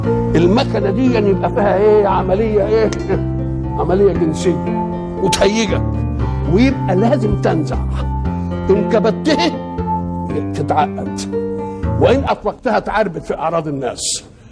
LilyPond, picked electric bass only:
\new Staff \with { instrumentName = "Picked electric bass" } { \clef bass \time 4/4 \key f \major \tempo 4 = 117 bes,,2 bes,,2 | c,2 c,2 | f,4 f2 d,4 | c,4 c2 c,4 |
f,4 f2 f,4 | g,4 g2 e,4 | }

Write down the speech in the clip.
المكنة دي يبقى فيها إيه؟ عملية إيه؟ عملية جنسية. وتهيجك. ويبقى لازم تنزع. إن كبته تتعقد. وإن أطلقتها تعربت في أعراض الناس